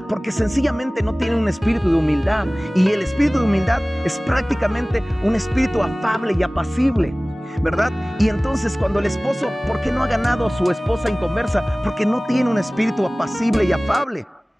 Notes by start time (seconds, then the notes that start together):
Already playing: C#3 F#3 A#3 B3 F#4 A#4 F#5 A#5 D#6
0.37 C#2 G#3 A#3 C#4 E4 C#5 D#5, kick
0.42 D#5
1.00 D#2, kick
1.21 E4, cross-stick
1.62 C#2 G#4, kick
1.82 kick
2.23 kick
2.42 A#2 E3 G#3 C#4 B4
2.47 D#4
2.86 C#5, cross-stick
3.06 C#2
3.24 D#2 D#3 F#3 A#3 C#4 A#4 C#5 F#5 C#6 D#6
3.29 D#4
3.67 D#2, kick
4.29 C#2 B4, kick
4.51 A#4, cross-stick
4.71 G#4
4.91 F#1 F#4, kick
5.10 kick
5.52 kick
5.71 D#3 E3 A#3 C#4
5.76 F#3 D#4
6.15 cross-stick
6.34 kick
6.55 D#2
6.95 D2 D3 F#3 A3 C#4 A4 F#5 A5, kick
7.00 E4
7.57 E2, kick
7.72 G#4
7.79 F#4, cross-stick
8.19 D2 A4, kick
8.39 kick
8.80 kick
9.00 D3 F#3 A3 C#5
9.04 C#3 F#4
9.43 D5, cross-stick
9.63 D2
9.83 F#1
10.23 B1 C#3 F#3 A#3 B3 D#5 A#5 B5 D#6, kick, closed hi-hat
10.28 D#4
10.65 closed hi-hat
10.86 B1, kick
11.06 cross-stick, closed hi-hat
11.48 A#1, kick, closed hi-hat
11.68 kick
12.28 C#3 F#3 A#3 B3
12.33 C#4
12.72 G#4
13.34 A#4
13.52 C#2 C#3 G#3 A#3 C#4 E4 G#4 C#5, closed hi-hat
13.56 D#4
13.95 closed hi-hat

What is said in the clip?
Porque sencillamente no tienen un espíritu de humildad. Y el espíritu de humildad es prácticamente un espíritu afable y apacible. ¿Verdad? Y entonces cuando el esposo, ¿por qué no ha ganado a su esposa inconversa? Porque no tiene un espíritu apacible y afable.